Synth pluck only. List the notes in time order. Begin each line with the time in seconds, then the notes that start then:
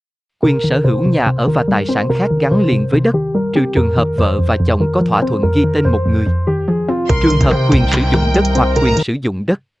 0.43 C3
0.64 D#3
0.84 C3
1.05 C3
1.26 C3
1.47 D#3
1.68 G3
1.89 C4
2.09 C3
2.30 D#3
2.51 C3
2.72 C3
2.93 C3
3.14 D#3
3.35 G3
3.55 C4
3.76 F2
3.97 D#3
4.18 F2
4.39 F2
4.60 F2
4.80 D#3
5.01 F3
5.22 C4
5.43 F2
5.64 D#3
5.85 F2
6.05 F2
6.26 F2
6.47 D#3
6.68 F3
6.88 C4
7.10 C3
7.30 D#3
7.51 C3
7.72 C3
7.93 C3
8.14 D#3
8.34 G3
8.55 C4
8.76 C3
8.97 D#3